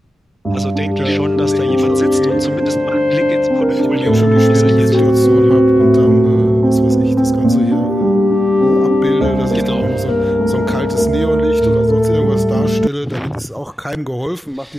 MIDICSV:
0, 0, Header, 1, 3, 480
1, 0, Start_track
1, 0, Key_signature, -2, "minor"
1, 0, Tempo, 907716
1, 238, Time_signature, 4, 2, 24, 8
1, 719, Tempo, 960000
1, 1199, Tempo, 884956
1, 1679, Tempo, 859599
1, 3119, Tempo, 839161
1, 4559, Tempo, 891530
1, 5999, Tempo, 918836
1, 6990, End_track
2, 0, Start_track
2, 0, Title_t, "Clarinet"
2, 0, Program_c, 0, 71
2, 476, Note_on_c, 0, 67, 49
2, 1192, Note_on_c, 0, 72, 62
2, 1200, Note_off_c, 0, 67, 0
2, 1909, Note_on_c, 0, 70, 46
2, 1918, Note_off_c, 0, 72, 0
2, 2151, Note_off_c, 0, 70, 0
2, 2154, Note_on_c, 0, 69, 62
2, 2641, Note_on_c, 0, 66, 58
2, 2649, Note_off_c, 0, 69, 0
2, 3834, Note_off_c, 0, 66, 0
2, 4313, Note_on_c, 0, 67, 55
2, 5053, Note_on_c, 0, 72, 51
2, 5061, Note_off_c, 0, 67, 0
2, 5519, Note_on_c, 0, 70, 53
2, 5527, Note_off_c, 0, 72, 0
2, 5995, Note_off_c, 0, 70, 0
2, 5999, Note_on_c, 0, 70, 54
2, 6472, Note_on_c, 0, 69, 43
2, 6480, Note_off_c, 0, 70, 0
2, 6990, Note_off_c, 0, 69, 0
2, 6990, End_track
3, 0, Start_track
3, 0, Title_t, "Grand piano"
3, 0, Program_c, 1, 0
3, 238, Note_on_c, 1, 43, 33
3, 325, Control_c, 1, 64, 127
3, 397, Note_on_c, 1, 62, 29
3, 560, Note_on_c, 1, 50, 25
3, 653, Note_off_c, 1, 62, 0
3, 721, Note_on_c, 1, 62, 28
3, 814, Note_off_c, 1, 50, 0
3, 877, Note_on_c, 1, 60, 25
3, 975, Note_off_c, 1, 62, 0
3, 1040, Note_off_c, 1, 60, 0
3, 1045, Note_on_c, 1, 62, 26
3, 1178, Note_off_c, 1, 43, 0
3, 1205, Note_on_c, 1, 50, 29
3, 1301, Note_off_c, 1, 62, 0
3, 1363, Note_on_c, 1, 62, 27
3, 1462, Note_off_c, 1, 50, 0
3, 1523, Note_on_c, 1, 50, 26
3, 1615, Note_off_c, 1, 62, 0
3, 1683, Note_on_c, 1, 62, 30
3, 1774, Note_off_c, 1, 50, 0
3, 1844, Note_on_c, 1, 60, 26
3, 1936, Note_off_c, 1, 62, 0
3, 2000, Note_off_c, 1, 60, 0
3, 2006, Note_on_c, 1, 62, 34
3, 2158, Note_on_c, 1, 45, 39
3, 2162, Note_off_c, 1, 62, 0
3, 2167, Control_c, 1, 64, 0
3, 2266, Control_c, 1, 64, 127
3, 2324, Note_on_c, 1, 60, 36
3, 2491, Note_on_c, 1, 54, 32
3, 2581, Note_off_c, 1, 60, 0
3, 2650, Note_on_c, 1, 60, 36
3, 2745, Note_off_c, 1, 54, 0
3, 2810, Note_on_c, 1, 59, 28
3, 2902, Note_off_c, 1, 60, 0
3, 2962, Note_on_c, 1, 60, 31
3, 2965, Note_off_c, 1, 59, 0
3, 3097, Note_off_c, 1, 45, 0
3, 3127, Note_on_c, 1, 45, 38
3, 3214, Note_off_c, 1, 60, 0
3, 3278, Note_on_c, 1, 57, 32
3, 3447, Note_on_c, 1, 54, 29
3, 3533, Note_off_c, 1, 57, 0
3, 3602, Note_on_c, 1, 60, 35
3, 3697, Note_off_c, 1, 54, 0
3, 3756, Note_on_c, 1, 59, 27
3, 3853, Note_off_c, 1, 60, 0
3, 3913, Note_on_c, 1, 60, 35
3, 3914, Note_off_c, 1, 59, 0
3, 4054, Note_off_c, 1, 45, 0
3, 4068, Note_on_c, 1, 46, 43
3, 4072, Note_off_c, 1, 60, 0
3, 4081, Control_c, 1, 64, 0
3, 4164, Control_c, 1, 64, 127
3, 4222, Note_on_c, 1, 62, 36
3, 4391, Note_on_c, 1, 55, 30
3, 4487, Note_off_c, 1, 62, 0
3, 4560, Note_on_c, 1, 62, 29
3, 4652, Note_off_c, 1, 55, 0
3, 4721, Note_on_c, 1, 60, 26
3, 4820, Note_off_c, 1, 62, 0
3, 4886, Note_on_c, 1, 62, 29
3, 4887, Note_off_c, 1, 60, 0
3, 5026, Note_off_c, 1, 46, 0
3, 5045, Note_on_c, 1, 36, 40
3, 5049, Note_off_c, 1, 62, 0
3, 5059, Control_c, 1, 64, 0
3, 5151, Control_c, 1, 64, 127
3, 5207, Note_on_c, 1, 58, 30
3, 5368, Note_on_c, 1, 43, 24
3, 5457, Note_off_c, 1, 58, 0
3, 5523, Note_on_c, 1, 58, 30
3, 5616, Note_off_c, 1, 43, 0
3, 5683, Note_on_c, 1, 57, 26
3, 5773, Note_off_c, 1, 58, 0
3, 5836, Note_on_c, 1, 58, 26
3, 5838, Note_off_c, 1, 57, 0
3, 5973, Note_off_c, 1, 36, 0
3, 5995, Note_on_c, 1, 38, 32
3, 5997, Note_off_c, 1, 58, 0
3, 6006, Control_c, 1, 64, 0
3, 6095, Control_c, 1, 64, 127
3, 6157, Note_on_c, 1, 57, 29
3, 6322, Note_on_c, 1, 45, 25
3, 6416, Note_off_c, 1, 57, 0
3, 6486, Note_on_c, 1, 57, 29
3, 6578, Note_off_c, 1, 45, 0
3, 6647, Note_on_c, 1, 55, 23
3, 6738, Note_off_c, 1, 57, 0
3, 6801, Note_on_c, 1, 57, 25
3, 6802, Note_off_c, 1, 55, 0
3, 6935, Note_off_c, 1, 38, 0
3, 6960, Note_on_c, 1, 45, 28
3, 6990, Note_off_c, 1, 45, 0
3, 6990, Note_off_c, 1, 57, 0
3, 6990, End_track
0, 0, End_of_file